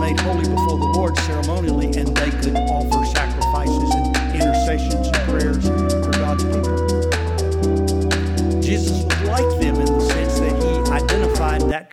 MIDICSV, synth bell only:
0, 0, Header, 1, 2, 480
1, 0, Start_track
1, 0, Key_signature, 1, "minor"
1, 0, Tempo, 495868
1, 1621, Time_signature, 4, 2, 24, 8
1, 11338, End_track
2, 0, Start_track
2, 0, Title_t, "Synth bell"
2, 0, Program_c, 0, 98
2, 0, Note_on_c, 0, 83, 79
2, 113, Note_off_c, 0, 83, 0
2, 550, Note_on_c, 0, 83, 83
2, 765, Note_off_c, 0, 83, 0
2, 790, Note_on_c, 0, 83, 78
2, 1141, Note_off_c, 0, 83, 0
2, 2470, Note_on_c, 0, 78, 84
2, 2631, Note_off_c, 0, 78, 0
2, 2821, Note_on_c, 0, 81, 81
2, 2993, Note_off_c, 0, 81, 0
2, 3303, Note_on_c, 0, 82, 79
2, 3760, Note_off_c, 0, 82, 0
2, 3782, Note_on_c, 0, 79, 82
2, 3953, Note_off_c, 0, 79, 0
2, 4263, Note_on_c, 0, 77, 84
2, 4365, Note_off_c, 0, 77, 0
2, 4391, Note_on_c, 0, 77, 84
2, 5059, Note_off_c, 0, 77, 0
2, 11338, End_track
0, 0, End_of_file